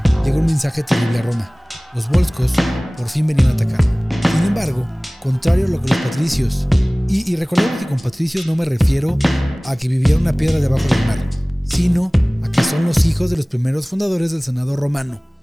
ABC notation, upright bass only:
X:1
M:4/4
L:1/16
Q:"Swing 16ths" 1/4=72
K:F#mix
V:1 name="Upright bass" clef=bass
G,,,2 z8 z B,,,2 z3 | =A,,,2 A,,,6 z2 F,,,2 z2 F,,,2 | B,,,2 z8 z C,,2 z3 | F,,,2 F,,,6 B,,, z =A,,,2 z2 G,,,2 |]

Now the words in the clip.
llega un mensaje terrible a Roma. Los volscos por fin venían a atacar. Sin embargo, contrario a lo que los patricios, y, recordemos que con patricios no me refiero a que vivieron una piedra debajo del mar, sino a que son los hijos de los primeros fundadores del Senado romano,